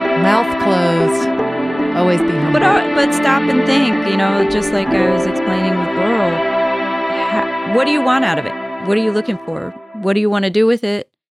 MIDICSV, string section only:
0, 0, Header, 1, 2, 480
1, 0, Start_track
1, 0, Key_signature, 0, "major"
1, 0, Tempo, 784314
1, 842, Time_signature, 4, 2, 24, 8
1, 1337, Tempo, 865801
1, 2297, Tempo, 940439
1, 2777, Tempo, 969305
1, 5411, End_track
2, 0, Start_track
2, 0, Title_t, "String section"
2, 0, Program_c, 0, 48
2, 0, Note_on_c, 0, 48, 51
2, 0, Note_on_c, 0, 55, 51
2, 0, Note_on_c, 0, 64, 56
2, 827, Note_off_c, 0, 48, 0
2, 828, Note_off_c, 0, 55, 0
2, 828, Note_off_c, 0, 64, 0
2, 843, Note_on_c, 0, 57, 47
2, 843, Note_on_c, 0, 62, 59
2, 846, Note_on_c, 0, 53, 51
2, 2759, Note_off_c, 0, 57, 0
2, 2759, Note_off_c, 0, 62, 0
2, 2760, Note_off_c, 0, 53, 0
2, 2784, Note_on_c, 0, 48, 46
2, 2784, Note_on_c, 0, 64, 56
2, 2786, Note_on_c, 0, 55, 43
2, 4895, Note_off_c, 0, 48, 0
2, 4895, Note_off_c, 0, 64, 0
2, 4897, Note_off_c, 0, 55, 0
2, 5411, End_track
0, 0, End_of_file